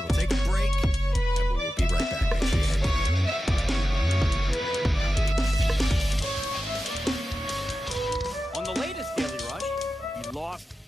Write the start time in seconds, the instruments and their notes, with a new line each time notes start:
0.10 808-style bass F#1, violin section D5 D6, kick, closed hi-hat
0.20 closed hi-hat
0.30 violin section C#5 C#6, snare, closed hi-hat
0.52 violin section C#5 C#6
0.73 closed hi-hat
0.83 808-style bass F#1, kick
0.94 closed hi-hat
1.15 808-style bass E1, violin section B4 B5, closed hi-hat
1.36 closed hi-hat
1.47 808-style bass D1
1.58 violin section D5 D6
1.79 808-style bass E1, violin section E5 E6, closed hi-hat
1.89 closed hi-hat
2.00 snare, closed hi-hat
2.21 808-style bass E1
2.31 cross-stick
2.42 violin section D5 D6, snare
2.53 808-style bass G1, kick, closed hi-hat
2.63 open hi-hat
2.74 closed hi-hat
2.84 808-style bass F#1, violin section C#5 C#6, kick, closed hi-hat
3.05 808-style bass F#2, closed hi-hat
3.27 violin section E5 E6
3.48 808-style bass F#1, violin section D5 D6, kick, closed hi-hat
3.58 closed hi-hat
3.69 violin section C#5 C#6, snare, closed hi-hat
3.90 violin section C#5 C#6
4.00 808-style bass F#2
4.11 closed hi-hat
4.22 808-style bass F#1, kick
4.32 closed hi-hat
4.53 violin section B4 B5, closed hi-hat
4.74 closed hi-hat
4.85 808-style bass G1, kick
4.96 violin section D5 D6
5.17 808-style bass G1, violin section E5 E6, closed hi-hat
5.27 closed hi-hat
5.38 snare, closed hi-hat
5.59 808-style bass G1
5.70 cross-stick
5.80 violin section D5 D6, snare
5.91 808-style bass G1, kick, closed hi-hat
6.01 closed hi-hat
6.12 closed hi-hat
6.19 closed hi-hat
6.22 violin section C#5 C#6, closed hi-hat, downlifter
6.26 closed hi-hat
6.44 closed hi-hat
6.65 violin section E5 E6
6.85 violin section D5 D6, closed hi-hat
6.97 closed hi-hat
7.06 violin section C#5 C#6, snare, closed hi-hat
7.28 violin section C#5 C#6
7.49 closed hi-hat
7.70 closed hi-hat
7.91 violin section B4 B5, closed hi-hat
8.12 closed hi-hat
8.34 violin section D5 D6
8.55 violin section E5 E6, closed hi-hat
8.65 closed hi-hat
8.76 snare, closed hi-hat
9.18 violin section D5 D6, snare
9.29 closed hi-hat
9.39 open hi-hat
9.50 closed hi-hat
9.60 violin section C#5 C#6, closed hi-hat
9.81 closed hi-hat
10.03 violin section E5 E6
10.23 violin section D5 D6, closed hi-hat